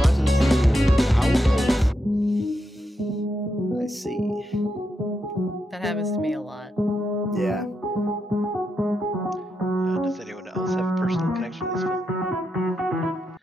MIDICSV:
0, 0, Header, 1, 4, 480
1, 0, Start_track
1, 0, Tempo, 472441
1, 41, Time_signature, 4, 2, 24, 8
1, 13586, End_track
2, 0, Start_track
2, 0, Title_t, "Overdriven electric guitar"
2, 0, Program_c, 0, 29
2, 282, Note_on_c, 0, 73, 105
2, 361, Note_off_c, 0, 73, 0
2, 410, Note_on_c, 0, 61, 83
2, 510, Note_off_c, 0, 61, 0
2, 518, Note_on_c, 0, 73, 85
2, 599, Note_off_c, 0, 73, 0
2, 761, Note_on_c, 0, 61, 76
2, 877, Note_off_c, 0, 61, 0
2, 889, Note_on_c, 0, 73, 98
2, 959, Note_off_c, 0, 73, 0
2, 1001, Note_on_c, 0, 71, 88
2, 1049, Note_off_c, 0, 71, 0
2, 1242, Note_on_c, 0, 61, 81
2, 1361, Note_off_c, 0, 61, 0
2, 1481, Note_on_c, 0, 73, 84
2, 1560, Note_off_c, 0, 73, 0
2, 1611, Note_on_c, 0, 59, 81
2, 1679, Note_off_c, 0, 59, 0
2, 1722, Note_on_c, 0, 71, 102
2, 1769, Note_off_c, 0, 71, 0
2, 2087, Note_on_c, 0, 56, 62
2, 2429, Note_off_c, 0, 56, 0
2, 2435, Note_on_c, 0, 63, 70
2, 2518, Note_off_c, 0, 63, 0
2, 3045, Note_on_c, 0, 56, 65
2, 3144, Note_off_c, 0, 56, 0
2, 3156, Note_on_c, 0, 56, 67
2, 3511, Note_off_c, 0, 56, 0
2, 3524, Note_on_c, 0, 56, 70
2, 3627, Note_off_c, 0, 56, 0
2, 3637, Note_on_c, 0, 54, 65
2, 3759, Note_off_c, 0, 54, 0
2, 3767, Note_on_c, 0, 59, 65
2, 3872, Note_off_c, 0, 59, 0
2, 4118, Note_on_c, 0, 68, 89
2, 4200, Note_off_c, 0, 68, 0
2, 4249, Note_on_c, 0, 56, 70
2, 4350, Note_off_c, 0, 56, 0
2, 4360, Note_on_c, 0, 68, 70
2, 4440, Note_off_c, 0, 68, 0
2, 4603, Note_on_c, 0, 56, 67
2, 4718, Note_off_c, 0, 56, 0
2, 4727, Note_on_c, 0, 68, 87
2, 4798, Note_off_c, 0, 68, 0
2, 4840, Note_on_c, 0, 66, 74
2, 4888, Note_off_c, 0, 66, 0
2, 5081, Note_on_c, 0, 56, 72
2, 5201, Note_off_c, 0, 56, 0
2, 5323, Note_on_c, 0, 68, 73
2, 5402, Note_off_c, 0, 68, 0
2, 5450, Note_on_c, 0, 54, 70
2, 5519, Note_off_c, 0, 54, 0
2, 5560, Note_on_c, 0, 66, 84
2, 5609, Note_off_c, 0, 66, 0
2, 5928, Note_on_c, 0, 56, 69
2, 6269, Note_off_c, 0, 56, 0
2, 6278, Note_on_c, 0, 63, 73
2, 6359, Note_off_c, 0, 63, 0
2, 6888, Note_on_c, 0, 56, 66
2, 6985, Note_off_c, 0, 56, 0
2, 6997, Note_on_c, 0, 56, 70
2, 7355, Note_off_c, 0, 56, 0
2, 7369, Note_on_c, 0, 56, 73
2, 7470, Note_off_c, 0, 56, 0
2, 7483, Note_on_c, 0, 54, 66
2, 7601, Note_off_c, 0, 54, 0
2, 7614, Note_on_c, 0, 59, 68
2, 7716, Note_off_c, 0, 59, 0
2, 7961, Note_on_c, 0, 68, 92
2, 8041, Note_off_c, 0, 68, 0
2, 8090, Note_on_c, 0, 56, 73
2, 8190, Note_off_c, 0, 56, 0
2, 8201, Note_on_c, 0, 68, 75
2, 8281, Note_off_c, 0, 68, 0
2, 8444, Note_on_c, 0, 56, 65
2, 8558, Note_off_c, 0, 56, 0
2, 8572, Note_on_c, 0, 68, 94
2, 8640, Note_off_c, 0, 68, 0
2, 8682, Note_on_c, 0, 66, 73
2, 8729, Note_off_c, 0, 66, 0
2, 8924, Note_on_c, 0, 56, 70
2, 9042, Note_off_c, 0, 56, 0
2, 9162, Note_on_c, 0, 68, 71
2, 9241, Note_off_c, 0, 68, 0
2, 9290, Note_on_c, 0, 54, 70
2, 9359, Note_off_c, 0, 54, 0
2, 9400, Note_on_c, 0, 66, 86
2, 9449, Note_off_c, 0, 66, 0
2, 9766, Note_on_c, 0, 54, 69
2, 10108, Note_off_c, 0, 54, 0
2, 10117, Note_on_c, 0, 61, 74
2, 10199, Note_off_c, 0, 61, 0
2, 10729, Note_on_c, 0, 54, 70
2, 10829, Note_off_c, 0, 54, 0
2, 10841, Note_on_c, 0, 54, 69
2, 11197, Note_off_c, 0, 54, 0
2, 11214, Note_on_c, 0, 54, 74
2, 11312, Note_off_c, 0, 54, 0
2, 11325, Note_on_c, 0, 52, 66
2, 11442, Note_off_c, 0, 52, 0
2, 11453, Note_on_c, 0, 58, 65
2, 11555, Note_off_c, 0, 58, 0
2, 11802, Note_on_c, 0, 66, 91
2, 11881, Note_off_c, 0, 66, 0
2, 11934, Note_on_c, 0, 54, 72
2, 12032, Note_off_c, 0, 54, 0
2, 12045, Note_on_c, 0, 66, 76
2, 12123, Note_off_c, 0, 66, 0
2, 12283, Note_on_c, 0, 54, 66
2, 12397, Note_off_c, 0, 54, 0
2, 12410, Note_on_c, 0, 66, 91
2, 12479, Note_off_c, 0, 66, 0
2, 12520, Note_on_c, 0, 64, 72
2, 12568, Note_off_c, 0, 64, 0
2, 12757, Note_on_c, 0, 54, 72
2, 12879, Note_off_c, 0, 54, 0
2, 12998, Note_on_c, 0, 66, 76
2, 13079, Note_off_c, 0, 66, 0
2, 13129, Note_on_c, 0, 52, 71
2, 13199, Note_off_c, 0, 52, 0
2, 13239, Note_on_c, 0, 64, 91
2, 13288, Note_off_c, 0, 64, 0
2, 13586, End_track
3, 0, Start_track
3, 0, Title_t, "Analog synth bass"
3, 0, Program_c, 1, 38
3, 45, Note_on_c, 1, 37, 106
3, 759, Note_on_c, 1, 32, 88
3, 774, Note_off_c, 1, 37, 0
3, 1241, Note_on_c, 1, 35, 92
3, 1256, Note_off_c, 1, 32, 0
3, 1470, Note_off_c, 1, 35, 0
3, 1476, Note_on_c, 1, 37, 86
3, 1666, Note_off_c, 1, 37, 0
3, 1720, Note_on_c, 1, 32, 85
3, 1908, Note_off_c, 1, 32, 0
3, 13586, End_track
4, 0, Start_track
4, 0, Title_t, "Drums"
4, 38, Note_on_c, 9, 42, 84
4, 45, Note_on_c, 9, 36, 106
4, 140, Note_off_c, 9, 42, 0
4, 147, Note_off_c, 9, 36, 0
4, 277, Note_on_c, 9, 42, 63
4, 378, Note_off_c, 9, 42, 0
4, 410, Note_on_c, 9, 38, 39
4, 512, Note_off_c, 9, 38, 0
4, 516, Note_on_c, 9, 42, 88
4, 517, Note_on_c, 9, 38, 120
4, 617, Note_off_c, 9, 42, 0
4, 619, Note_off_c, 9, 38, 0
4, 649, Note_on_c, 9, 36, 105
4, 751, Note_off_c, 9, 36, 0
4, 760, Note_on_c, 9, 42, 68
4, 861, Note_off_c, 9, 42, 0
4, 896, Note_on_c, 9, 36, 88
4, 996, Note_on_c, 9, 42, 75
4, 998, Note_off_c, 9, 36, 0
4, 1000, Note_on_c, 9, 38, 110
4, 1098, Note_off_c, 9, 42, 0
4, 1101, Note_off_c, 9, 38, 0
4, 1126, Note_on_c, 9, 36, 89
4, 1228, Note_off_c, 9, 36, 0
4, 1238, Note_on_c, 9, 42, 62
4, 1340, Note_off_c, 9, 42, 0
4, 1367, Note_on_c, 9, 38, 112
4, 1367, Note_on_c, 9, 42, 81
4, 1469, Note_off_c, 9, 38, 0
4, 1469, Note_off_c, 9, 42, 0
4, 1476, Note_on_c, 9, 36, 85
4, 1578, Note_off_c, 9, 36, 0
4, 1604, Note_on_c, 9, 42, 67
4, 1706, Note_off_c, 9, 42, 0
4, 1713, Note_on_c, 9, 38, 98
4, 1721, Note_on_c, 9, 42, 76
4, 1815, Note_off_c, 9, 38, 0
4, 1823, Note_off_c, 9, 42, 0
4, 1843, Note_on_c, 9, 36, 88
4, 1945, Note_off_c, 9, 36, 0
4, 13586, End_track
0, 0, End_of_file